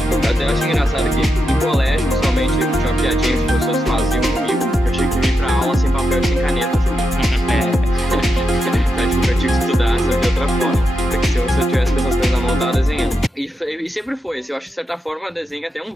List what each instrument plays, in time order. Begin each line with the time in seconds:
Already playing: analog synth bass F1, analog synth pad D#3 A#3 D#4, string section D#3 A#3 F4 G4
0.11 synth arpeggio sound C5 C6, cross-stick, mid tom, shaker
0.23 analog synth bass F1, synth arpeggio sound F4 F5, kick, clap, shaker
0.36 synth arpeggio sound C5 C6, shaker
0.48 analog synth pad D#3 A#3 D#4, synth arpeggio sound F4 F5, cross-stick, open hi-hat
0.61 synth arpeggio sound G5 G6, shaker
0.73 analog synth bass F1, synth arpeggio sound F4 F5, kick, mid tom, shaker
0.86 cross-stick, shaker
0.98 synth arpeggio sound F4 F5, open hi-hat
1.11 analog synth bass F1, shaker
1.23 kick, cross-stick, clap, shaker
1.36 mid tom, shaker
1.48 analog synth bass C2, synth arpeggio sound G5 G6, open hi-hat
1.61 synth arpeggio sound F4 F5, cross-stick, shaker
1.73 synth arpeggio sound C4 C5, kick, shaker
1.86 analog synth bass F1, shaker
1.98 cross-stick, open hi-hat, mid tom
2.11 synth arpeggio sound C5 C6, shaker
2.23 analog synth bass F1, synth arpeggio sound F4 F5, kick, clap, shaker
2.36 synth arpeggio sound C5 C6, cross-stick, shaker
2.48 analog synth pad D#3 A#3 D#4, synth arpeggio sound F4 F5, open hi-hat
2.61 synth arpeggio sound G5 G6, mid tom, shaker
2.73 analog synth bass F1, synth arpeggio sound F4 F5, cross-stick, shaker
2.86 shaker
2.98 synth arpeggio sound F4 F5, open hi-hat
3.11 analog synth bass F1, cross-stick, shaker
3.23 clap, mid tom, shaker
3.36 shaker
3.48 analog synth bass C2, synth arpeggio sound G5 G6, cross-stick, open hi-hat
3.61 synth arpeggio sound F4 F5, shaker
3.73 synth arpeggio sound C4 C5, shaker
3.86 analog synth bass F1, cross-stick, clap, mid tom, shaker
3.98 open hi-hat, high tom
4.11 synth arpeggio sound G5 G6, shaker
4.23 analog synth bass F1, synth arpeggio sound C5 C6, cross-stick, clap, mid tom, shaker
4.35 synth arpeggio sound F5 F6, mid tom, shaker
4.48 analog synth pad F3 C4 F4, synth arpeggio sound G4 G5, open hi-hat, mid tom
4.61 synth arpeggio sound G4 G5, cross-stick, mid tom, shaker
4.73 analog synth bass F1, string section F3 C4 G4 G#4, synth arpeggio sound F4 F5, kick, cross-stick, shaker
4.87 shaker
4.98 synth arpeggio sound F4 F5, open hi-hat, mid tom
5.11 analog synth bass F1, cross-stick, shaker
5.23 kick, clap, shaker
5.37 shaker
5.48 analog synth bass C2, synth arpeggio sound G#5 G#6, cross-stick, open hi-hat
5.61 synth arpeggio sound F4 F5, mid tom, shaker
5.73 synth arpeggio sound C4 C5, kick, shaker
5.86 analog synth bass F1, cross-stick, shaker
5.98 open hi-hat
6.11 synth arpeggio sound C5 C6, shaker
6.23 analog synth bass F1, synth arpeggio sound F4 F5, kick, cross-stick, clap, mid tom, shaker
6.36 synth arpeggio sound C5 C6, shaker
6.48 analog synth pad F3 C4 F4, synth arpeggio sound F4 F5, open hi-hat
6.61 synth arpeggio sound G#5 G#6, cross-stick, shaker
6.73 analog synth bass F1, synth arpeggio sound F4 F5, kick, shaker
6.86 mid tom, shaker
6.98 synth arpeggio sound F4 F5, cross-stick, open hi-hat
7.11 analog synth bass F1, shaker
7.23 kick, clap, shaker
7.36 cross-stick, shaker
7.48 analog synth bass C2, synth arpeggio sound G#5 G#6, open hi-hat, mid tom
7.61 synth arpeggio sound F4 F5, shaker
7.73 synth arpeggio sound C4 C5, kick, cross-stick, shaker
7.86 analog synth bass F1, shaker
7.98 open hi-hat
8.10 synth arpeggio sound C5 C6, cross-stick, mid tom, shaker
8.23 analog synth bass F1, synth arpeggio sound F4 F5, kick, clap, shaker
8.36 synth arpeggio sound C5 C6, shaker
8.48 analog synth pad F3 C4 F4, synth arpeggio sound F4 F5, cross-stick, open hi-hat
8.61 synth arpeggio sound G#5 G#6, shaker
8.73 analog synth bass F1, synth arpeggio sound F4 F5, kick, mid tom, shaker
8.86 cross-stick, shaker
8.98 synth arpeggio sound F4 F5, open hi-hat
9.11 analog synth bass F1, shaker
9.23 kick, cross-stick, clap, shaker
9.36 mid tom, shaker
9.48 analog synth bass C2, synth arpeggio sound G#5 G#6, open hi-hat
9.61 synth arpeggio sound F4 F5, cross-stick, shaker
9.73 synth arpeggio sound C4 C5, kick, shaker
9.86 analog synth bass F1, shaker
9.98 cross-stick, open hi-hat, mid tom
10.11 synth arpeggio sound C5 C6, shaker
10.23 analog synth bass F1, synth arpeggio sound F4 F5, kick, clap, shaker
10.36 synth arpeggio sound C5 C6, cross-stick, shaker
10.48 analog synth pad F3 C4 F4, synth arpeggio sound F4 F5, open hi-hat
10.61 synth arpeggio sound G#5 G#6, mid tom, shaker
10.73 analog synth bass F1, synth arpeggio sound F4 F5, kick, cross-stick, shaker
10.86 shaker
10.98 synth arpeggio sound F4 F5, open hi-hat
11.11 analog synth bass F1, cross-stick, shaker
11.23 kick, clap, mid tom, shaker
11.37 shaker
11.48 analog synth bass C2, synth arpeggio sound G#5 G#6, cross-stick, open hi-hat
11.61 synth arpeggio sound F4 F5, shaker
11.73 synth arpeggio sound C4 C5, kick, shaker
11.86 analog synth bass F1, cross-stick, clap, mid tom, shaker
11.98 open hi-hat
12.11 analog synth pad F3 C4 F4, synth arpeggio sound F4 F5, shaker
12.23 analog synth bass F1, synth arpeggio sound F4 F5, kick, cross-stick, clap, shaker
12.36 synth arpeggio sound F4 F5, shaker
12.48 synth arpeggio sound F5 F6, open hi-hat, mid tom
12.61 synth arpeggio sound F4 F5, cross-stick, shaker
12.73 analog synth bass F1, string section D#3 A#3 F4, synth arpeggio sound F4 F5, kick, cross-stick, shaker
12.86 shaker
12.98 synth arpeggio sound F4 F5, open hi-hat, mid tom
13.11 analog synth bass F1, cross-stick, shaker
13.23 kick, clap, shaker